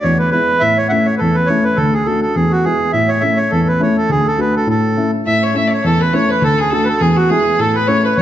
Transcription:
0.02 grand piano E2, accordion C#5
0.19 accordion B4
0.31 grand piano G#3 B3 E4, accordion B4
0.60 grand piano A2, accordion E5
0.77 accordion C#5
0.89 grand piano A3 C#4 E4, accordion E5 F#5
1.05 accordion C#5
1.17 grand piano E2, accordion A4 B4
1.34 accordion B4
1.46 grand piano A3 C#4 E4, accordion C#5
1.64 accordion B4
1.76 grand piano D2, accordion A4
1.93 accordion G#4
2.05 grand piano A3 D4 F#4, accordion A4
2.22 accordion A4
2.35 grand piano E2, accordion G#4
2.51 accordion F#4
2.64 grand piano G#3 B3 E4, accordion G#4
2.92 grand piano A2, accordion E5
3.08 accordion C#5
3.20 grand piano A3 C#4 E4, accordion E5
3.37 accordion C#5
3.50 grand piano E2, accordion A4
3.68 accordion B4
3.80 grand piano A3 C#4 E4, accordion C#5
3.97 accordion A4
4.09 grand piano D2, accordion G#4
4.27 accordion A4
4.37 grand piano A3 D4 F#4, accordion B4
4.57 accordion A4
4.67 grand piano A2, accordion A4
4.97 grand piano A3 C#4 E4
5.26 grand piano A2, fiddle E5, accordion E5
5.43 fiddle C#5, accordion C#5
5.54 grand piano A3 C#4 E4, fiddle E5, accordion E5
5.67 fiddle C#5 D5
5.73 accordion C#5
5.84 grand piano E2, fiddle A4, accordion A4
6.01 fiddle B4, accordion B4
6.12 grand piano A3 C#4 E4, fiddle C#5, accordion C#5
6.29 fiddle B4, accordion B4
6.42 grand piano D2, fiddle A4, accordion A4
6.58 fiddle G#4, accordion G#4
6.70 grand piano A3 D4 F#4, fiddle A4, accordion A4
6.84 accordion B4
6.88 accordion A4
7.00 grand piano E2, fiddle G#4, accordion G#4
7.16 accordion F#4, fiddle F#4
7.29 grand piano G#3 B3 E4, fiddle G#4, accordion G#4
7.59 grand piano A2, fiddle A4, accordion A4
7.75 fiddle B4, accordion B4
7.88 grand piano A3 C#4 E4, accordion C#5, fiddle C#5
8.05 fiddle B4, accordion B4
8.17 grand piano E2, accordion C#5, fiddle C#5

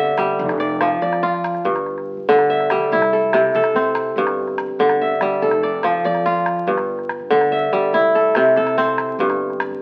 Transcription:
Already playing: upright bass G1, kora G2 D3 C4 E5
0.18 upright bass G1, kora G3, calabash thump, calabash click
0.39 upright bass F1
0.49 calabash click
0.60 kora D5, calabash click
0.70 calabash thump
0.81 kora F3, calabash click
1.02 upright bass F2, kora D5
1.13 calabash click
1.23 kora F4, calabash thump
1.34 calabash click
1.44 calabash click
1.55 calabash click
1.65 upright bass G1, kora G2, calabash thump
1.76 calabash click
1.86 calabash click
1.98 calabash click
2.17 calabash thump
2.29 upright bass G1, kora D3
2.39 calabash click
2.50 kora E5
2.60 calabash click
2.70 upright bass B1, kora G3, calabash thump, calabash click
2.81 calabash click
2.92 upright bass C2, kora E4
3.02 calabash click
3.13 kora A4
3.23 calabash thump
3.33 kora C3, calabash click
3.54 upright bass C3, kora A4
3.64 calabash click
3.74 kora C4, calabash thump
3.95 calabash click
4.16 upright bass G1, kora G2, calabash thump
4.27 calabash click
4.48 calabash click
4.58 calabash click
4.68 calabash thump
4.79 upright bass G1, kora D3
4.89 calabash click
5.01 kora E5
5.21 upright bass G1, kora G3, calabash thump, calabash click
5.42 upright bass F1, kora A4
5.51 calabash click
5.63 kora D5, calabash click
5.72 calabash thump
5.83 kora F3, calabash click
6.04 upright bass F2, kora D5
6.15 calabash click
6.25 kora F4, calabash thump
6.36 calabash click
6.46 calabash click
6.57 calabash click
6.67 upright bass G1, kora G2, calabash thump
6.78 calabash click
6.99 calabash click
7.09 calabash click
7.19 calabash thump
7.30 upright bass G1, kora D3
7.41 calabash click
7.52 kora E5
7.72 upright bass G1, kora G3, calabash thump
7.93 upright bass C2, kora E4
8.14 kora A4, calabash click
8.24 calabash thump
8.35 kora C3, calabash click
8.56 upright bass C3, kora A4
8.67 calabash click
8.77 kora C4, calabash thump
8.88 calabash click
8.98 calabash click
9.09 calabash click
9.19 upright bass G1, kora G2, calabash thump
9.30 calabash click
9.50 calabash click
9.60 calabash click
9.71 calabash thump

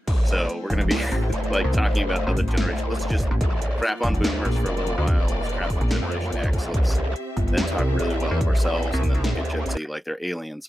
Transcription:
0.07 wobble bass A1, string section A3 E4 C5, kick, closed hi-hat, crash
0.28 closed hi-hat
0.49 closed hi-hat
0.70 wobble bass E1, kick, open hi-hat
0.81 closed hi-hat
0.91 wobble bass C2, snare, closed hi-hat
1.12 wobble bass A1, closed hi-hat
1.32 wobble bass G1, closed hi-hat
1.44 closed hi-hat
1.53 closed hi-hat
1.64 wobble bass C2
1.74 kick, closed hi-hat
1.85 wobble bass G1
1.95 closed hi-hat
2.16 closed hi-hat
2.27 wobble bass A1
2.37 kick, open hi-hat
2.48 closed hi-hat
2.58 snare, closed hi-hat
2.69 wobble bass A#1
2.78 closed hi-hat
2.99 wobble bass G1, closed hi-hat
3.10 kick, closed hi-hat
3.20 kick, closed hi-hat
3.31 wobble bass A1
3.41 wobble bass A#1, string section A#3 F4 D5, kick, closed hi-hat
3.62 closed hi-hat
3.82 closed hi-hat
4.03 wobble bass F1, kick, open hi-hat
4.14 closed hi-hat
4.24 wobble bass D2, snare, closed hi-hat
4.45 wobble bass A#1, closed hi-hat
4.66 wobble bass F1, closed hi-hat
4.77 closed hi-hat
4.87 closed hi-hat
4.98 wobble bass D2
5.07 kick, closed hi-hat
5.19 wobble bass F1
5.28 closed hi-hat
5.49 closed hi-hat
5.60 wobble bass F1
5.70 kick, open hi-hat
5.81 wobble bass A#1, closed hi-hat
5.91 snare, closed hi-hat
6.02 wobble bass F2
6.12 closed hi-hat
6.32 wobble bass A#1, closed hi-hat
6.43 kick, closed hi-hat
6.53 kick, closed hi-hat
6.74 wobble bass C2, string section C4 G4 E5, kick, closed hi-hat
6.95 closed hi-hat
7.16 closed hi-hat
7.37 wobble bass G1, kick, open hi-hat
7.48 closed hi-hat
7.57 wobble bass E2, snare, closed hi-hat
7.78 wobble bass C2, closed hi-hat
7.99 wobble bass A#1, closed hi-hat
8.10 closed hi-hat
8.20 closed hi-hat
8.31 wobble bass E2
8.41 kick, closed hi-hat
8.52 wobble bass A#1
8.62 closed hi-hat
8.83 closed hi-hat
8.94 wobble bass C2
9.03 kick, open hi-hat
9.14 closed hi-hat
9.24 snare, closed hi-hat
9.35 wobble bass D2
9.45 closed hi-hat
9.66 wobble bass A#1, closed hi-hat

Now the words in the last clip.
so we're going to be like talking about other generations. Let's just crap on Boomers for a little while. Let's crap on Generation X. Let's then talk really well of ourselves, and then look at Gen Z like they're aliens.